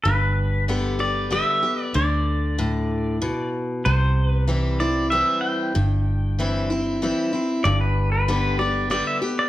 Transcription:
0.04 G1 G2 B4
0.68 D3 G3 B3 G4
0.99 B3 G4 D5
1.31 D3 G3 B3 G4 E5
1.63 B3 G4
1.83 D5
1.94 D2 D3 D5
2.59 A2
3.22 B2
3.85 C2 C3 C5
4.27 B4
4.47 E3 G3 C4 E4
4.80 C4 E4 D5
5.10 E3 G3 C4 E4 E5
5.41 G5
5.75 G1 G2
6.39 E3 G3 C4 E4
6.70 C4 E4
7.02 E3 G3 C4 E4
7.33 C4 E4
7.64 G1 G2 D5
7.81 B4
8.12 B4
8.28 D3 G3 B3 G4
8.59 B3 G4 D5
8.90 D3 G3 B3 G4 D5
9.07 E5
9.22 B3 G4
9.39 D5

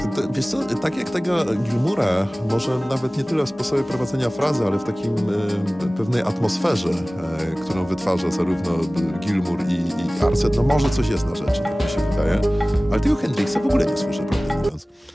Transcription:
Already playing: A#3 D#4 G4
0.11 G3, shaker
0.43 G#3, shaker
0.60 C4, shaker
0.74 D#4, shaker
0.92 C4
1.06 G#3, shaker
1.25 shaker
1.37 G3, shaker
1.55 G#3
1.69 C4, shaker
1.87 D#4, shaker
2.00 G3, shaker
2.32 G#3, shaker
2.49 C4, shaker
2.63 D#4, shaker
2.81 C4
2.95 G#3, shaker
3.14 shaker
3.27 G3, shaker
3.44 G#3
3.58 C4, shaker
3.76 D#4, shaker
3.90 G3, shaker
4.21 G#3, shaker
4.39 C4, shaker
4.53 D#4, shaker
4.71 C4
4.85 G#3
5.03 shaker
5.16 F#3, shaker
5.34 A#3
5.48 C#4, shaker
5.65 D#4, shaker
5.79 F#3, shaker
6.11 A#3, shaker
6.28 C#4, shaker
6.42 D#4, shaker
6.48 shaker
6.52 shaker
6.57 C#4, shaker
6.61 shaker
6.64 shaker
6.68 shaker
6.72 A#3, shaker
6.75 shaker
6.86 shaker
6.92 shaker
6.96 shaker
7.05 F#3, shaker
7.23 A#3
7.38 C#4, shaker
7.55 D#4, shaker
7.69 F#3, shaker
8.01 A#3, shaker
8.18 C#4, shaker
8.32 D#4, shaker
8.50 C#4
8.64 A#3, shaker
8.82 shaker
8.95 F#3, shaker
9.13 A#3
9.27 C#4, shaker
9.45 D#4, shaker
9.58 F#3, shaker
9.90 A#3, shaker
10.08 C#4, shaker
10.10 shaker
10.13 shaker
10.14 shaker
10.16 shaker
10.18 shaker
10.20 G#1 G3 G#4, kick, shaker
10.39 G#3
10.53 shaker
10.70 C4, low woodblock, shaker
10.84 snare, shaker
11.02 D#4
11.16 G#1 C4, shaker
11.34 G#3, shaker
11.48 G3 D5, kick, shaker
11.65 G#3, low woodblock
11.79 C4, kick, snare, shaker
11.97 G#1 D#4, shaker
12.11 G3, shaker
12.28 G#3
12.43 G#4, shaker
12.60 C4, low woodblock
12.68 shaker
12.74 kick, shaker
12.92 D#4
13.05 C4, shaker
13.23 G#3, shaker
13.37 G3, snare, shaker
13.55 G#3, low woodblock
13.69 G#1 C4 D5, shaker
13.86 D#4, shaker
14.00 G3, shaker
14.18 G#3
14.32 D#1, kick, snare, shaker
14.50 C4, low woodblock, shaker
14.64 G#4, shaker

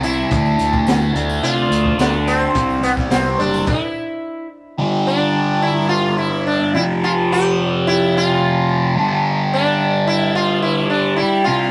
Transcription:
Already playing: C2
0.03 C3 G3 C4 E4, closed hi-hat, tambourine
0.31 D2 D3 A3 D4, kick, closed hi-hat, tambourine
0.45 tambourine
0.59 D2, closed hi-hat, tambourine
0.73 kick, tambourine
0.87 D2, snare, closed hi-hat, tambourine
1.01 tambourine
1.14 D2 D3 A3 D4, closed hi-hat, tambourine
1.29 tambourine
1.43 C3 F4, closed hi-hat
1.58 tambourine
1.70 D2, closed hi-hat, tambourine
1.85 kick
1.98 D2 D3 A3 D4, snare, closed hi-hat, tambourine
2.27 C4, closed hi-hat, tambourine
2.42 tambourine
2.55 C2 C3 G3 C4, kick, closed hi-hat, tambourine
2.70 tambourine
2.83 C2 B3, closed hi-hat, tambourine
2.97 kick, snare, tambourine
3.11 C2 C4, snare, closed hi-hat, tambourine
3.26 tambourine
3.39 F#1 C3 G3 C4 D4, closed hi-hat
3.54 tambourine
3.67 E4, kick, crash
4.79 G2 D3 G3
5.07 D4
5.62 E4
5.89 F4
6.18 E4
6.47 D4
6.74 F2 C3 F3 E4
7.04 F4
7.32 G4
7.87 E4
8.17 F4
8.96 G2 D3 G3
9.54 D4
10.07 E4
10.35 F4
10.62 E4
10.90 D4
11.16 E4
11.44 C3 G3 F4
11.49 C4

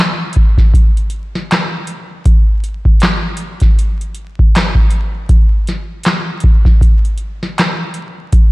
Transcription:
0.33 kick, closed hi-hat
0.58 kick, snare
0.74 kick, closed hi-hat
0.97 closed hi-hat
1.10 closed hi-hat
1.35 snare
1.51 snare, clap, closed hi-hat
1.87 closed hi-hat
2.25 kick, closed hi-hat
2.64 closed hi-hat
2.85 kick
3.00 snare, clap, closed hi-hat
3.37 closed hi-hat
3.60 kick, snare, closed hi-hat
3.79 closed hi-hat
4.01 closed hi-hat
4.15 closed hi-hat
4.39 kick
4.55 snare, clap, closed hi-hat
4.75 kick
4.90 closed hi-hat
5.29 kick, closed hi-hat
5.67 snare, closed hi-hat
6.03 snare, clap, closed hi-hat
6.40 kick, closed hi-hat
6.65 kick, snare
6.81 kick, closed hi-hat
7.05 closed hi-hat
7.18 closed hi-hat
7.43 snare
7.58 snare, clap, closed hi-hat
7.94 closed hi-hat
8.32 kick, closed hi-hat

